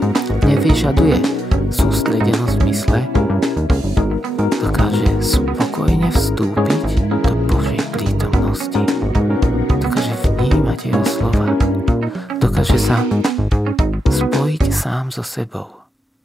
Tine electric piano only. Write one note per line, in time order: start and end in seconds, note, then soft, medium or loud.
0.00 0.12 C#4 medium
0.00 0.12 D#4 medium
0.00 0.12 F#4 medium
0.00 0.12 A#4 medium
0.97 1.36 C#4 medium
0.97 1.04 D4 medium
0.97 1.36 F#4 medium
0.97 1.37 G#4 medium
1.04 1.40 D#4 medium
1.79 2.30 C#4 medium
1.79 2.30 E4 medium
1.79 2.31 G4 medium
1.79 2.31 A#4 medium
3.15 3.54 C#4 medium
3.15 3.54 E4 medium
3.15 3.54 G4 medium
3.15 3.54 A#4 loud
3.97 4.17 B3 medium
3.97 4.17 D#4 medium
3.97 4.17 F#4 medium
3.97 4.17 A#4 medium
4.38 4.64 B3 medium
4.38 4.64 D#4 medium
4.38 4.64 F#4 medium
4.38 4.64 A#4 loud
4.93 5.44 B3 medium
4.93 5.44 D#4 medium
4.93 5.44 F#4 medium
4.93 5.45 A#4 medium
6.14 6.35 C#4 medium
6.14 6.35 E4 medium
6.14 6.35 G#4 medium
6.14 6.35 A#4 medium
6.56 6.82 C#4 medium
6.56 6.82 E4 medium
6.56 6.83 G#4 medium
6.56 6.83 C#5 loud
7.11 7.63 C#4 medium
7.11 7.63 E4 medium
7.11 7.63 G#4 medium
7.11 7.63 A#4 medium
8.33 8.53 C#4 medium
8.33 8.53 D#4 medium
8.33 8.53 F#4 medium
8.33 8.53 A#4 medium
8.74 9.00 C#4 medium
8.74 9.00 D#4 medium
8.74 9.01 F#4 medium
8.74 9.01 A#4 loud
9.29 9.81 C#4 medium
9.29 9.81 D#4 medium
9.29 9.81 F#4 medium
9.29 9.81 A#4 medium
9.97 10.11 D#5 medium
9.97 10.11 G#5 medium
10.12 10.24 C#5 medium
10.12 10.24 F#5 medium
10.25 10.38 A#4 medium
10.25 10.38 D#5 medium
10.39 10.65 F#4 medium
10.39 10.65 B4 medium
10.51 10.71 C#4 medium
10.51 10.71 E4 medium
10.51 10.71 G4 medium
10.51 10.72 A#4 medium
10.93 11.19 C#4 medium
10.93 11.19 E4 medium
10.93 11.19 G4 medium
10.93 11.19 C#5 loud
11.47 11.99 C#4 medium
11.47 11.99 E4 medium
11.47 11.99 G4 medium
11.47 11.99 A#4 medium
12.69 13.21 B3 medium
12.69 13.21 D#4 medium
12.69 13.21 F#4 medium
12.69 13.21 A#4 medium
14.05 14.45 B3 medium
14.05 14.45 D#4 medium
14.05 14.45 F#4 medium
14.05 14.13 A#4 medium
14.13 14.49 B4 loud